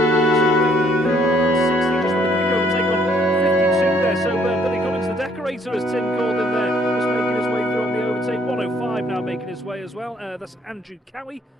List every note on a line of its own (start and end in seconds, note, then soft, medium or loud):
0.00 1.07 D#2 medium
0.00 1.07 F#4 medium
0.00 0.61 A4 medium
0.00 1.02 B5 medium
0.60 1.07 B4 medium
1.05 2.03 E2 medium
1.05 1.55 G#4 medium
1.05 2.02 C#5 medium
1.05 2.01 B5 medium
1.54 2.05 F#4 medium
2.02 4.27 F#2 medium
2.02 3.09 E4 medium
2.02 3.10 B4 medium
2.02 3.07 B5 medium
3.08 4.27 E4 medium
3.08 4.29 C#5 medium
3.08 3.69 B5 soft
3.67 4.32 A#5 soft
4.27 5.12 F#2 soft
4.27 5.13 E4 soft
4.27 5.47 A#4 medium
4.27 5.15 G#5 soft
5.64 9.35 B2 medium
5.64 9.37 D#4 medium
5.64 9.35 B4 medium
5.64 9.38 F#5 medium